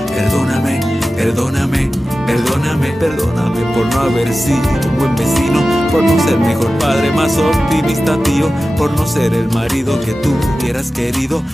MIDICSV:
0, 0, Header, 1, 5, 480
1, 0, Start_track
1, 0, Key_signature, -1, "minor"
1, 0, Tempo, 500000
1, 45, Time_signature, 2, 2, 24, 8
1, 2927, Tempo, 478851
1, 7727, Tempo, 500417
1, 10441, End_track
2, 0, Start_track
2, 0, Title_t, "Violin"
2, 0, Program_c, 0, 40
2, 51, Note_on_c, 0, 76, 82
2, 515, Note_off_c, 0, 76, 0
2, 525, Note_on_c, 0, 79, 77
2, 570, Note_off_c, 0, 79, 0
2, 650, Note_on_c, 0, 77, 67
2, 896, Note_on_c, 0, 76, 57
2, 910, Note_off_c, 0, 77, 0
2, 1010, Note_on_c, 0, 74, 55
2, 1024, Note_off_c, 0, 76, 0
2, 1498, Note_off_c, 0, 74, 0
2, 1993, Note_on_c, 0, 74, 60
2, 2070, Note_off_c, 0, 74, 0
2, 2223, Note_on_c, 0, 72, 60
2, 2300, Note_off_c, 0, 72, 0
2, 2461, Note_on_c, 0, 70, 62
2, 2685, Note_off_c, 0, 70, 0
2, 2691, Note_on_c, 0, 69, 58
2, 2922, Note_off_c, 0, 69, 0
2, 2933, Note_on_c, 0, 72, 64
2, 3013, Note_off_c, 0, 72, 0
2, 3177, Note_on_c, 0, 74, 51
2, 3257, Note_off_c, 0, 74, 0
2, 3422, Note_on_c, 0, 77, 71
2, 3892, Note_off_c, 0, 77, 0
2, 3907, Note_on_c, 0, 77, 76
2, 4140, Note_on_c, 0, 76, 73
2, 4155, Note_off_c, 0, 77, 0
2, 4389, Note_on_c, 0, 74, 81
2, 4404, Note_off_c, 0, 76, 0
2, 4623, Note_on_c, 0, 72, 71
2, 4638, Note_off_c, 0, 74, 0
2, 4863, Note_on_c, 0, 74, 77
2, 4878, Note_off_c, 0, 72, 0
2, 5088, Note_off_c, 0, 74, 0
2, 5094, Note_on_c, 0, 76, 78
2, 5347, Note_on_c, 0, 77, 86
2, 5362, Note_off_c, 0, 76, 0
2, 5821, Note_on_c, 0, 76, 95
2, 5836, Note_off_c, 0, 77, 0
2, 6060, Note_on_c, 0, 74, 75
2, 6075, Note_off_c, 0, 76, 0
2, 6294, Note_off_c, 0, 74, 0
2, 6307, Note_on_c, 0, 73, 84
2, 6387, Note_off_c, 0, 73, 0
2, 6543, Note_on_c, 0, 69, 70
2, 6623, Note_off_c, 0, 69, 0
2, 6780, Note_on_c, 0, 77, 83
2, 7017, Note_on_c, 0, 76, 76
2, 7032, Note_off_c, 0, 77, 0
2, 7246, Note_off_c, 0, 76, 0
2, 7252, Note_on_c, 0, 74, 81
2, 7475, Note_off_c, 0, 74, 0
2, 7481, Note_on_c, 0, 73, 64
2, 7561, Note_off_c, 0, 73, 0
2, 7723, Note_on_c, 0, 77, 84
2, 7771, Note_off_c, 0, 77, 0
2, 7848, Note_on_c, 0, 76, 60
2, 7925, Note_off_c, 0, 76, 0
2, 8076, Note_on_c, 0, 74, 62
2, 8195, Note_off_c, 0, 74, 0
2, 8203, Note_on_c, 0, 73, 63
2, 8439, Note_off_c, 0, 73, 0
2, 8447, Note_on_c, 0, 76, 60
2, 8690, Note_on_c, 0, 74, 58
2, 8705, Note_off_c, 0, 76, 0
2, 9186, Note_off_c, 0, 74, 0
2, 9673, Note_on_c, 0, 74, 80
2, 9891, Note_off_c, 0, 74, 0
2, 9901, Note_on_c, 0, 72, 73
2, 10124, Note_off_c, 0, 72, 0
2, 10130, Note_on_c, 0, 70, 69
2, 10358, Note_on_c, 0, 69, 68
2, 10372, Note_off_c, 0, 70, 0
2, 10441, Note_off_c, 0, 69, 0
2, 10441, End_track
3, 0, Start_track
3, 0, Title_t, "Grand piano"
3, 0, Program_c, 1, 0
3, 0, Control_c, 1, 64, 127
3, 46, Note_on_c, 1, 43, 57
3, 63, Control_c, 1, 64, 0
3, 202, Note_on_c, 1, 62, 48
3, 228, Control_c, 1, 64, 127
3, 358, Note_on_c, 1, 64, 45
3, 360, Note_on_c, 1, 70, 46
3, 450, Note_off_c, 1, 62, 0
3, 498, Note_off_c, 1, 64, 0
3, 499, Note_off_c, 1, 43, 0
3, 499, Note_off_c, 1, 70, 0
3, 518, Note_on_c, 1, 45, 57
3, 530, Control_c, 1, 64, 0
3, 668, Control_c, 1, 64, 127
3, 672, Note_on_c, 1, 61, 41
3, 838, Note_on_c, 1, 64, 34
3, 841, Note_on_c, 1, 69, 38
3, 931, Note_off_c, 1, 61, 0
3, 983, Note_off_c, 1, 64, 0
3, 985, Note_off_c, 1, 45, 0
3, 985, Note_off_c, 1, 69, 0
3, 1001, Note_on_c, 1, 38, 42
3, 1015, Control_c, 1, 64, 0
3, 1170, Note_on_c, 1, 45, 32
3, 1183, Control_c, 1, 64, 127
3, 1327, Note_on_c, 1, 65, 36
3, 1429, Note_off_c, 1, 45, 0
3, 1492, Note_on_c, 1, 62, 33
3, 1590, Note_off_c, 1, 65, 0
3, 1657, Note_on_c, 1, 45, 35
3, 1756, Note_off_c, 1, 62, 0
3, 1823, Note_on_c, 1, 65, 35
3, 1919, Note_off_c, 1, 45, 0
3, 1954, Note_off_c, 1, 38, 0
3, 1983, Note_off_c, 1, 65, 0
3, 1986, Note_on_c, 1, 38, 50
3, 1999, Control_c, 1, 64, 0
3, 2096, Note_on_c, 1, 65, 39
3, 2142, Control_c, 1, 64, 127
3, 2287, Note_off_c, 1, 65, 0
3, 2343, Note_on_c, 1, 70, 37
3, 2444, Note_off_c, 1, 38, 0
3, 2458, Note_off_c, 1, 70, 0
3, 2459, Note_on_c, 1, 37, 53
3, 2472, Control_c, 1, 64, 0
3, 2578, Note_on_c, 1, 67, 42
3, 2626, Control_c, 1, 64, 127
3, 2699, Note_on_c, 1, 69, 45
3, 2764, Note_off_c, 1, 67, 0
3, 2812, Note_on_c, 1, 70, 40
3, 2884, Note_off_c, 1, 69, 0
3, 2915, Note_off_c, 1, 37, 0
3, 2929, Note_off_c, 1, 70, 0
3, 2930, Note_on_c, 1, 38, 49
3, 2945, Control_c, 1, 64, 0
3, 3052, Note_on_c, 1, 65, 41
3, 3084, Control_c, 1, 64, 127
3, 3178, Note_on_c, 1, 69, 47
3, 3247, Note_off_c, 1, 65, 0
3, 3300, Note_on_c, 1, 70, 42
3, 3370, Note_off_c, 1, 69, 0
3, 3419, Note_off_c, 1, 70, 0
3, 3425, Note_on_c, 1, 69, 47
3, 3542, Note_on_c, 1, 65, 41
3, 3614, Note_off_c, 1, 69, 0
3, 3659, Note_on_c, 1, 67, 41
3, 3733, Note_off_c, 1, 65, 0
3, 3779, Note_off_c, 1, 67, 0
3, 3781, Note_on_c, 1, 65, 44
3, 3871, Note_off_c, 1, 38, 0
3, 3900, Note_off_c, 1, 65, 0
3, 3904, Note_on_c, 1, 41, 59
3, 3917, Control_c, 1, 64, 0
3, 4025, Note_on_c, 1, 65, 46
3, 4093, Control_c, 1, 64, 127
3, 4142, Note_on_c, 1, 69, 53
3, 4213, Note_off_c, 1, 65, 0
3, 4258, Note_on_c, 1, 70, 46
3, 4330, Note_off_c, 1, 69, 0
3, 4364, Note_off_c, 1, 41, 0
3, 4376, Note_off_c, 1, 70, 0
3, 4381, Note_on_c, 1, 40, 63
3, 4396, Control_c, 1, 64, 0
3, 4501, Note_on_c, 1, 67, 52
3, 4539, Control_c, 1, 64, 127
3, 4621, Note_on_c, 1, 70, 49
3, 4689, Note_off_c, 1, 67, 0
3, 4740, Note_on_c, 1, 72, 43
3, 4809, Note_off_c, 1, 70, 0
3, 4842, Note_off_c, 1, 40, 0
3, 4855, Note_on_c, 1, 41, 66
3, 4856, Note_off_c, 1, 72, 0
3, 4873, Control_c, 1, 64, 0
3, 4980, Note_on_c, 1, 69, 51
3, 5003, Control_c, 1, 64, 127
3, 5099, Note_on_c, 1, 60, 61
3, 5168, Note_off_c, 1, 69, 0
3, 5219, Note_on_c, 1, 62, 50
3, 5288, Note_off_c, 1, 60, 0
3, 5336, Note_off_c, 1, 62, 0
3, 5342, Note_on_c, 1, 69, 56
3, 5464, Note_on_c, 1, 60, 53
3, 5530, Note_off_c, 1, 69, 0
3, 5583, Note_on_c, 1, 62, 48
3, 5651, Note_off_c, 1, 60, 0
3, 5698, Note_off_c, 1, 62, 0
3, 5708, Note_on_c, 1, 69, 57
3, 5785, Note_off_c, 1, 41, 0
3, 5818, Note_on_c, 1, 43, 63
3, 5820, Note_off_c, 1, 69, 0
3, 5833, Control_c, 1, 64, 0
3, 5935, Note_on_c, 1, 67, 55
3, 6014, Control_c, 1, 64, 127
3, 6051, Note_on_c, 1, 70, 60
3, 6124, Note_off_c, 1, 67, 0
3, 6169, Note_on_c, 1, 72, 49
3, 6242, Note_off_c, 1, 70, 0
3, 6278, Note_off_c, 1, 43, 0
3, 6286, Note_on_c, 1, 45, 65
3, 6289, Note_off_c, 1, 72, 0
3, 6310, Control_c, 1, 64, 0
3, 6405, Note_on_c, 1, 64, 59
3, 6455, Control_c, 1, 64, 127
3, 6527, Note_on_c, 1, 69, 56
3, 6598, Note_off_c, 1, 64, 0
3, 6647, Note_on_c, 1, 70, 52
3, 6719, Note_off_c, 1, 69, 0
3, 6752, Note_off_c, 1, 45, 0
3, 6764, Note_on_c, 1, 38, 66
3, 6767, Note_off_c, 1, 70, 0
3, 6787, Control_c, 1, 64, 0
3, 6890, Note_on_c, 1, 65, 55
3, 6943, Control_c, 1, 64, 127
3, 7008, Note_on_c, 1, 69, 54
3, 7081, Note_off_c, 1, 65, 0
3, 7125, Note_on_c, 1, 70, 46
3, 7200, Note_off_c, 1, 69, 0
3, 7231, Note_off_c, 1, 38, 0
3, 7246, Note_off_c, 1, 70, 0
3, 7251, Note_on_c, 1, 38, 64
3, 7266, Control_c, 1, 64, 0
3, 7368, Note_on_c, 1, 64, 50
3, 7396, Control_c, 1, 64, 127
3, 7489, Note_on_c, 1, 69, 47
3, 7560, Note_off_c, 1, 64, 0
3, 7606, Note_on_c, 1, 70, 47
3, 7681, Note_off_c, 1, 69, 0
3, 7704, Note_off_c, 1, 38, 0
3, 7719, Note_on_c, 1, 38, 62
3, 7728, Note_off_c, 1, 70, 0
3, 7749, Control_c, 1, 64, 0
3, 7844, Note_on_c, 1, 65, 43
3, 7932, Control_c, 1, 64, 127
3, 7957, Note_on_c, 1, 69, 51
3, 8032, Note_off_c, 1, 65, 0
3, 8080, Note_on_c, 1, 70, 43
3, 8149, Note_off_c, 1, 69, 0
3, 8181, Note_off_c, 1, 38, 0
3, 8200, Note_off_c, 1, 70, 0
3, 8202, Note_on_c, 1, 33, 54
3, 8217, Control_c, 1, 64, 0
3, 8324, Note_on_c, 1, 64, 43
3, 8382, Control_c, 1, 64, 127
3, 8440, Note_on_c, 1, 69, 43
3, 8518, Note_off_c, 1, 64, 0
3, 8561, Note_on_c, 1, 70, 36
3, 8639, Note_off_c, 1, 69, 0
3, 8677, Note_off_c, 1, 33, 0
3, 8684, Note_on_c, 1, 38, 42
3, 8688, Note_off_c, 1, 70, 0
3, 8710, Control_c, 1, 64, 0
3, 8814, Note_on_c, 1, 65, 35
3, 8899, Control_c, 1, 64, 127
3, 8934, Note_on_c, 1, 69, 38
3, 9013, Note_off_c, 1, 65, 0
3, 9064, Note_on_c, 1, 70, 34
3, 9134, Note_off_c, 1, 69, 0
3, 9184, Note_on_c, 1, 69, 40
3, 9186, Note_off_c, 1, 70, 0
3, 9304, Note_on_c, 1, 65, 36
3, 9381, Note_off_c, 1, 69, 0
3, 9427, Note_on_c, 1, 67, 29
3, 9501, Note_off_c, 1, 65, 0
3, 9546, Note_on_c, 1, 65, 35
3, 9550, Note_off_c, 1, 67, 0
3, 9638, Note_off_c, 1, 38, 0
3, 9668, Note_off_c, 1, 65, 0
3, 9670, Note_on_c, 1, 38, 55
3, 9690, Control_c, 1, 64, 0
3, 9790, Note_on_c, 1, 65, 47
3, 9832, Control_c, 1, 64, 127
3, 9909, Note_on_c, 1, 53, 49
3, 9977, Note_off_c, 1, 65, 0
3, 10025, Note_on_c, 1, 69, 50
3, 10095, Note_off_c, 1, 53, 0
3, 10126, Note_off_c, 1, 38, 0
3, 10138, Note_on_c, 1, 37, 59
3, 10141, Note_off_c, 1, 69, 0
3, 10157, Control_c, 1, 64, 0
3, 10257, Note_on_c, 1, 67, 47
3, 10300, Control_c, 1, 64, 127
3, 10379, Note_on_c, 1, 64, 49
3, 10441, Note_off_c, 1, 37, 0
3, 10441, Note_off_c, 1, 64, 0
3, 10441, Note_off_c, 1, 67, 0
3, 10441, End_track
4, 0, Start_track
4, 0, Title_t, "Viola"
4, 0, Program_c, 2, 41
4, 49, Note_on_c, 2, 62, 57
4, 520, Note_on_c, 2, 64, 51
4, 535, Note_off_c, 2, 62, 0
4, 993, Note_off_c, 2, 64, 0
4, 999, Note_on_c, 2, 65, 43
4, 1768, Note_off_c, 2, 65, 0
4, 1982, Note_on_c, 2, 62, 76
4, 2221, Note_on_c, 2, 60, 66
4, 2235, Note_off_c, 2, 62, 0
4, 2456, Note_on_c, 2, 58, 69
4, 2470, Note_off_c, 2, 60, 0
4, 2686, Note_on_c, 2, 57, 63
4, 2701, Note_off_c, 2, 58, 0
4, 2917, Note_off_c, 2, 57, 0
4, 2923, Note_on_c, 2, 60, 80
4, 3003, Note_off_c, 2, 60, 0
4, 3167, Note_on_c, 2, 62, 66
4, 3411, Note_on_c, 2, 65, 83
4, 3426, Note_off_c, 2, 62, 0
4, 3896, Note_off_c, 2, 65, 0
4, 3905, Note_on_c, 2, 65, 87
4, 3985, Note_off_c, 2, 65, 0
4, 4148, Note_on_c, 2, 64, 71
4, 4228, Note_off_c, 2, 64, 0
4, 4380, Note_on_c, 2, 62, 92
4, 4625, Note_on_c, 2, 60, 81
4, 4640, Note_off_c, 2, 62, 0
4, 4859, Note_off_c, 2, 60, 0
4, 4868, Note_on_c, 2, 62, 91
4, 4949, Note_off_c, 2, 62, 0
4, 5100, Note_on_c, 2, 64, 92
4, 5340, Note_on_c, 2, 65, 107
4, 5355, Note_off_c, 2, 64, 0
4, 5814, Note_off_c, 2, 65, 0
4, 5820, Note_on_c, 2, 64, 111
4, 6061, Note_on_c, 2, 62, 86
4, 6076, Note_off_c, 2, 64, 0
4, 6284, Note_off_c, 2, 62, 0
4, 6290, Note_on_c, 2, 61, 91
4, 6370, Note_off_c, 2, 61, 0
4, 6532, Note_on_c, 2, 57, 82
4, 6773, Note_on_c, 2, 65, 91
4, 6788, Note_off_c, 2, 57, 0
4, 7015, Note_on_c, 2, 64, 90
4, 7030, Note_off_c, 2, 65, 0
4, 7251, Note_off_c, 2, 64, 0
4, 7256, Note_on_c, 2, 62, 96
4, 7486, Note_on_c, 2, 61, 86
4, 7501, Note_off_c, 2, 62, 0
4, 7715, Note_off_c, 2, 61, 0
4, 7721, Note_on_c, 2, 65, 93
4, 7769, Note_off_c, 2, 65, 0
4, 7837, Note_on_c, 2, 64, 84
4, 8083, Note_on_c, 2, 62, 69
4, 8097, Note_off_c, 2, 64, 0
4, 8174, Note_off_c, 2, 62, 0
4, 8179, Note_on_c, 2, 61, 75
4, 8433, Note_on_c, 2, 64, 64
4, 8448, Note_off_c, 2, 61, 0
4, 8672, Note_off_c, 2, 64, 0
4, 8678, Note_on_c, 2, 62, 60
4, 9169, Note_off_c, 2, 62, 0
4, 9668, Note_on_c, 2, 65, 65
4, 10106, Note_off_c, 2, 65, 0
4, 10133, Note_on_c, 2, 67, 68
4, 10441, Note_off_c, 2, 67, 0
4, 10441, End_track
5, 0, Start_track
5, 0, Title_t, "Cello"
5, 0, Program_c, 3, 42
5, 45, Note_on_c, 3, 67, 68
5, 503, Note_off_c, 3, 67, 0
5, 509, Note_on_c, 3, 64, 56
5, 985, Note_off_c, 3, 64, 0
5, 991, Note_on_c, 3, 65, 50
5, 1721, Note_off_c, 3, 65, 0
5, 1974, Note_on_c, 3, 53, 56
5, 2212, Note_on_c, 3, 52, 60
5, 2227, Note_off_c, 3, 53, 0
5, 2443, Note_on_c, 3, 50, 54
5, 2458, Note_off_c, 3, 52, 0
5, 2672, Note_on_c, 3, 49, 59
5, 2687, Note_off_c, 3, 50, 0
5, 2913, Note_off_c, 3, 49, 0
5, 2919, Note_on_c, 3, 52, 69
5, 3169, Note_on_c, 3, 53, 58
5, 3184, Note_off_c, 3, 52, 0
5, 3413, Note_on_c, 3, 57, 64
5, 3428, Note_off_c, 3, 53, 0
5, 3898, Note_off_c, 3, 57, 0
5, 3903, Note_on_c, 3, 57, 70
5, 3984, Note_off_c, 3, 57, 0
5, 4140, Note_on_c, 3, 55, 76
5, 4378, Note_on_c, 3, 53, 68
5, 4393, Note_off_c, 3, 55, 0
5, 4612, Note_on_c, 3, 52, 74
5, 4627, Note_off_c, 3, 53, 0
5, 4854, Note_on_c, 3, 53, 81
5, 4869, Note_off_c, 3, 52, 0
5, 5086, Note_off_c, 3, 53, 0
5, 5092, Note_on_c, 3, 55, 77
5, 5327, Note_off_c, 3, 55, 0
5, 5333, Note_on_c, 3, 57, 75
5, 5803, Note_off_c, 3, 57, 0
5, 5810, Note_on_c, 3, 55, 92
5, 6045, Note_off_c, 3, 55, 0
5, 6052, Note_on_c, 3, 53, 71
5, 6132, Note_off_c, 3, 53, 0
5, 6295, Note_on_c, 3, 52, 72
5, 6375, Note_off_c, 3, 52, 0
5, 6529, Note_on_c, 3, 49, 74
5, 6760, Note_on_c, 3, 57, 85
5, 6775, Note_off_c, 3, 49, 0
5, 7004, Note_off_c, 3, 57, 0
5, 7010, Note_on_c, 3, 55, 74
5, 7090, Note_off_c, 3, 55, 0
5, 7253, Note_on_c, 3, 53, 74
5, 7333, Note_off_c, 3, 53, 0
5, 7490, Note_on_c, 3, 52, 73
5, 7713, Note_off_c, 3, 52, 0
5, 7719, Note_on_c, 3, 57, 82
5, 7836, Note_off_c, 3, 57, 0
5, 7842, Note_on_c, 3, 55, 72
5, 8074, Note_off_c, 3, 55, 0
5, 8082, Note_on_c, 3, 53, 60
5, 8194, Note_off_c, 3, 53, 0
5, 8200, Note_on_c, 3, 52, 60
5, 8442, Note_on_c, 3, 55, 62
5, 8457, Note_off_c, 3, 52, 0
5, 8690, Note_off_c, 3, 55, 0
5, 8698, Note_on_c, 3, 53, 53
5, 9180, Note_off_c, 3, 53, 0
5, 9667, Note_on_c, 3, 57, 58
5, 10441, Note_off_c, 3, 57, 0
5, 10441, End_track
0, 0, End_of_file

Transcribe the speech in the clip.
Perdóname, perdóname. Perdóname, perdóname por no haber sido un buen vecino, por no ser mejor padre, más optimista tío, por no ser el marido que tú hubieras querido.